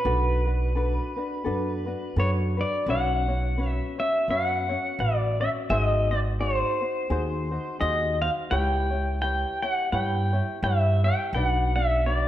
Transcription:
Already playing: pedal steel guitar B4
0.05 upright bass B1, ukulele D4 F#4 A4 B4
0.46 ukulele D4 F#4 B4
0.75 ukulele D4 F#4 A4 B4
1.16 ukulele D4 F#4 B4
1.44 upright bass F#2, ukulele D4 F#4 A4 B4
1.86 ukulele D4 F#4 B4
2.16 upright bass F#2, ukulele D4 F#4 A4 B4, pedal steel guitar C#5
2.57 ukulele D4 F#4 B4, pedal steel guitar D5
2.86 upright bass B1, ukulele C#4 F#4 B4 C#5, pedal steel guitar F#5
3.28 ukulele C#4 F#4 C#5
3.57 ukulele C#4 F#4 B4 C#5
3.69 pedal steel guitar E5
3.98 ukulele C#4 F#4 C#5, pedal steel guitar E5
4.28 upright bass F#2, ukulele C#4 F#4 B4 C#5, pedal steel guitar F#5
4.69 ukulele C#4 F#4 C#5
4.99 upright bass A1, ukulele F#4 B4, pedal steel guitar D5
5.40 ukulele C#4 F#4 C#5, pedal steel guitar E5
5.70 upright bass G#1, ukulele D#4 F#4 G#4 C5, pedal steel guitar E5
5.81 pedal steel guitar D#5
6.11 ukulele D#4 F#4 C5, pedal steel guitar D5
6.40 ukulele D#4 F#4 G#4 C5, pedal steel guitar C5
6.81 ukulele D#4 F#4 C5
7.10 upright bass D#2, ukulele D#4 F#4 G#4 C5
7.51 ukulele D#4 F#4 C5
7.80 upright bass D#2, ukulele D#4 F#4 G#4 C5, pedal steel guitar D#5
8.21 ukulele D#4 F#4 C5, pedal steel guitar F5
8.51 upright bass C#2, ukulele E4 G4 B4 C#5, pedal steel guitar G5
8.91 ukulele E4 G4 C#5
9.22 ukulele E4 G4 B4 C#5, pedal steel guitar G5
9.62 ukulele E4 G4 C#5, pedal steel guitar F#5
9.92 upright bass G2, ukulele E4 G4 B4 C#5, pedal steel guitar G5
10.33 ukulele E4 G4 C#5
10.63 upright bass G2, ukulele E4 G4 B4 C#5, pedal steel guitar E5
11.04 ukulele E4 G4 C#5, pedal steel guitar G5
11.33 upright bass B1, ukulele D4 F#4 B4 D5, pedal steel guitar G5
11.45 pedal steel guitar F#5
11.76 ukulele D4 F#4 D5, pedal steel guitar E5
12.06 ukulele D4 F#4 B4 D5, pedal steel guitar D5

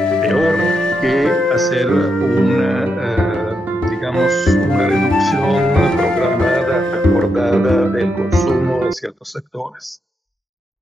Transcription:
Already playing: kora G2 G3 G4 E5, flute E5
0.11 kora G4
0.26 kora G3, flute D5
0.43 kora A4
0.59 kora F3
0.92 kora F4
1.08 kora F4
1.25 kora A4, flute C5
1.56 kora F3
1.89 kora G2 G4, flute A#4
2.21 kora G4
2.37 kora G3
2.70 kora G4
2.86 kora G3
3.02 kora A4
3.17 kora F3, djembe slap, djembe bass
3.34 kora A4, djembe slap
3.50 kora A4, djembe slap
3.67 kora F4
3.82 kora A4, djembe tone
4.14 kora F3, flute C5
4.46 kora G2, flute D5, djembe bass
4.63 djembe slap
4.69 flute F5
4.78 kora G4
4.90 flute G5
4.95 kora G3 G4
5.11 flute A5, djembe tone
5.27 kora E5, djembe slap
5.32 flute G5
5.43 kora G3
5.53 flute F5
5.60 djembe slap
5.75 kora F3, flute G5, djembe slap, djembe bass
5.92 kora A4, djembe slap
5.97 flute F5
6.08 kora A4, djembe slap
6.17 flute E5
6.24 kora F4
6.39 kora A4, flute D5, djembe tone
6.55 flute D5
6.62 flute C5
6.72 kora F3
7.04 kora G2, djembe bass
7.21 djembe slap
7.36 kora G4
7.52 kora G3 G4
7.69 djembe tone
7.85 kora E5, djembe slap
8.01 kora G3
8.17 kora G4, djembe slap
8.32 kora F3, djembe slap, djembe bass
8.49 kora A4, djembe slap
8.64 kora A4, djembe slap
8.81 kora F4

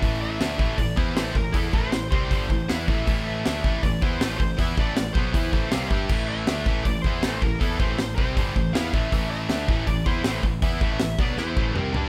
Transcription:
Already playing: lead electric guitar E5
0.02 picked electric bass A1, distorted electric guitar A2 E3 A3, kick, open hi-hat
0.22 lead electric guitar E5
0.40 picked electric bass D2, distorted electric guitar D3 A3 D4, snare, open hi-hat
0.58 picked electric bass A1, distorted electric guitar A2 E3 A3, kick
0.78 picked electric bass A1, distorted electric guitar A2 E3, lead electric guitar D5, kick, open hi-hat
0.96 picked electric bass E2, distorted electric guitar E3 B3 E4, lead electric guitar C5, kick
1.16 picked electric bass A1, distorted electric guitar A2 E3 A3, snare, open hi-hat
1.34 picked electric bass A1, distorted electric guitar A2 E3, lead electric guitar A#4, kick
1.52 picked electric bass E2, distorted electric guitar E3 B3 E4, kick, open hi-hat
1.57 distorted electric guitar E4, lead electric guitar A4
1.73 picked electric bass A1, distorted electric guitar A2 E3 A3, lead electric guitar C5, kick
1.92 picked electric bass A1, distorted electric guitar A2 E3, snare, open hi-hat
2.12 picked electric bass C2, distorted electric guitar C3 G3 C4, lead electric guitar C5, kick
2.31 picked electric bass G1, distorted electric guitar G2 D3 G3, kick, open hi-hat
2.49 picked electric bass A1, distorted electric guitar A2 E3, kick
2.69 picked electric bass E2, distorted electric guitar E3 B3 E4, lead electric guitar F5, snare, open hi-hat
2.88 picked electric bass A1, distorted electric guitar A2 E3 A3, lead electric guitar E5, kick
3.07 picked electric bass A1, distorted electric guitar A2 E3 A3, kick, open hi-hat
3.27 lead electric guitar E5
3.45 picked electric bass D2, distorted electric guitar D3 A3 D4, snare, open hi-hat
3.64 picked electric bass A1, distorted electric guitar A2 E3 A3, kick
3.83 picked electric bass A1, distorted electric guitar A2 E3, lead electric guitar D5, kick, open hi-hat
4.02 picked electric bass E2, distorted electric guitar E3 B3 E4, lead electric guitar C5, kick
4.21 picked electric bass A1, distorted electric guitar A2 E3 A3, snare, open hi-hat
4.38 picked electric bass A1, distorted electric guitar A2 E3, lead electric guitar C5, kick
4.58 picked electric bass E2, distorted electric guitar E3 B3 E4, lead electric guitar E5, kick, open hi-hat
4.77 picked electric bass A1, distorted electric guitar A2 E3 A3, lead electric guitar D5, kick
4.96 picked electric bass A1, distorted electric guitar A2 E3, snare, open hi-hat
5.14 picked electric bass B1, distorted electric guitar B2 F#3, lead electric guitar C5, kick
5.18 distorted electric guitar B3
5.34 picked electric bass E2, distorted electric guitar E3 B3 E4, kick, open hi-hat
5.52 picked electric bass A1, distorted electric guitar A2 E3 A3, kick
5.71 picked electric bass C2, distorted electric guitar C3 G3 C4, lead electric guitar F5, snare, open hi-hat
5.89 picked electric bass G2, lead electric guitar E5, kick
5.93 distorted electric guitar G3 D4 G4
6.09 picked electric bass A1, distorted electric guitar A2 E3 A3, kick, crash
6.29 lead electric guitar E5
6.47 picked electric bass D2, distorted electric guitar D3 A3 D4, snare, open hi-hat
6.66 picked electric bass A1, distorted electric guitar A2 E3 A3, kick
6.84 picked electric bass A1, distorted electric guitar A2 E3, lead electric guitar D5, kick, open hi-hat
7.02 picked electric bass E2, lead electric guitar C5, kick
7.06 distorted electric guitar E3 B3 E4
7.23 picked electric bass A1, distorted electric guitar A2 E3 A3, snare, open hi-hat
7.42 picked electric bass A1, distorted electric guitar A2 E3, lead electric guitar A#4, kick
7.60 picked electric bass E2, distorted electric guitar E3 B3 E4, lead electric guitar A4, kick, open hi-hat
7.79 picked electric bass A1, distorted electric guitar A2 E3 A3, lead electric guitar C5, kick
7.98 picked electric bass A1, distorted electric guitar A2 E3, snare, open hi-hat
8.16 picked electric bass C2, distorted electric guitar C3 G3 C4, lead electric guitar C5, kick
8.37 picked electric bass G1, distorted electric guitar G2 D3 G3, kick, open hi-hat
8.56 picked electric bass A1, distorted electric guitar A2 E3, kick
8.73 picked electric bass E2, distorted electric guitar E3 B3 E4, lead electric guitar F5, snare, open hi-hat
8.93 picked electric bass A1, distorted electric guitar A2 E3 A3, lead electric guitar E5, kick
9.12 picked electric bass A1, distorted electric guitar A2 E3 A3, kick, open hi-hat
9.31 lead electric guitar E5
9.49 picked electric bass D2, distorted electric guitar D3 A3 D4, snare, open hi-hat
9.68 picked electric bass A1, distorted electric guitar A2 E3 A3, kick
9.87 picked electric bass A1, distorted electric guitar A2 E3, lead electric guitar D5, kick, open hi-hat
10.06 picked electric bass E2, distorted electric guitar E3 B3 E4, lead electric guitar C5, kick
10.24 picked electric bass A1, distorted electric guitar A2 E3 A3, snare, open hi-hat
10.43 picked electric bass A1, distorted electric guitar A2 E3, kick
10.62 picked electric bass E2, distorted electric guitar E3 B3 E4, lead electric guitar E5, kick, open hi-hat
10.81 picked electric bass A1, distorted electric guitar A2 E3 A3, kick
10.92 lead electric guitar E5
10.99 picked electric bass A1, distorted electric guitar A2 E3, snare, open hi-hat
11.18 picked electric bass B1, distorted electric guitar B2 F#3 B3, lead electric guitar D5, kick
11.37 picked electric bass E2, distorted electric guitar E3 B3 E4, lead electric guitar C5, snare
11.57 picked electric bass A1, distorted electric guitar A2 E3 A3, kick
11.73 picked electric bass C2, distorted electric guitar C3 G3 C4, mid tom
11.80 lead electric guitar A#4
11.93 picked electric bass G2, distorted electric guitar G3 D4 G4, floor tom

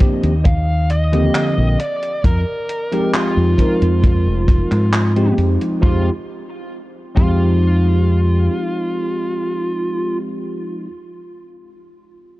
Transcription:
0.00 tine electric piano F3 A#3 C4 D4 G4, kick, closed hi-hat
0.23 fingered electric bass D#2, closed hi-hat
0.45 lead electric guitar F5, kick, closed hi-hat
0.90 lead electric guitar D#5, closed hi-hat
1.12 tine electric piano D3 F3 A#3 C4 G4, closed hi-hat
1.35 clap, closed hi-hat
1.58 fingered electric bass A#1
1.80 lead electric guitar D5, closed hi-hat
2.03 closed hi-hat
2.24 fingered electric bass F2, lead electric guitar A#4, kick, closed hi-hat
2.69 closed hi-hat
2.91 tine electric piano F3 G#3 C4 D#4 G4, closed hi-hat
3.14 lead electric guitar F4, clap, closed hi-hat
3.37 fingered electric bass F2
3.57 tine electric piano F3 G#3 C4 D#4 A#4, kick, closed hi-hat
3.82 fingered electric bass F2, closed hi-hat
4.04 kick, closed hi-hat
4.27 fingered electric bass F1
4.48 kick, closed hi-hat
4.71 fingered electric bass G#2, clap, closed hi-hat
4.93 clap, closed hi-hat
5.15 tine electric piano F3 G#3 C4 D#4 G4, closed hi-hat
5.38 fingered electric bass F2, closed hi-hat
5.61 closed hi-hat
5.81 fingered electric bass F2, tine electric piano F3 G#3 C4 D#4, lead electric guitar F4, kick
5.85 tine electric piano G4
7.15 fingered electric bass F2, tine electric piano F3 G#3 C4 D#4, lead electric guitar F4, kick
7.19 tine electric piano G4

